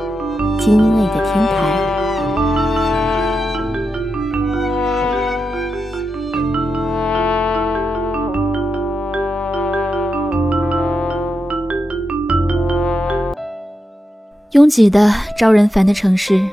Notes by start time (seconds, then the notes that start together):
Already playing: F1 E3
0.00 F4
0.20 D4
0.39 G1 G3 D4
0.59 F4
0.79 F4
1.19 G4
1.58 F4
1.78 G4
1.98 F4
2.17 D4
2.36 F1 A3 D4
2.56 E4
2.76 E4
3.15 F4
3.55 E4
3.74 G4
3.94 F4
4.14 D4
4.33 G1 B3 D4
4.53 F4
4.73 F4
5.13 G4
5.53 F4
5.73 G4
5.94 F4
6.14 D4
6.34 F1 A3 D4
6.54 E4
6.75 E4
7.15 F4
7.55 E4
7.75 G4
7.95 F4
8.14 D4
8.28 F#3
8.34 G1 G3 D4
8.54 F4
8.74 F4
9.14 G4
9.54 F4
9.73 G4
9.93 F4
10.13 D4
10.31 F1 F3 D4
10.52 E4
10.72 E4
11.10 F4
11.50 E4
11.70 G4
11.90 F4
12.10 D4
12.29 F1 F3 E4
12.50 F4
12.70 F4
13.10 G4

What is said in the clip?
精卫的天台。拥挤的、招人烦的城市，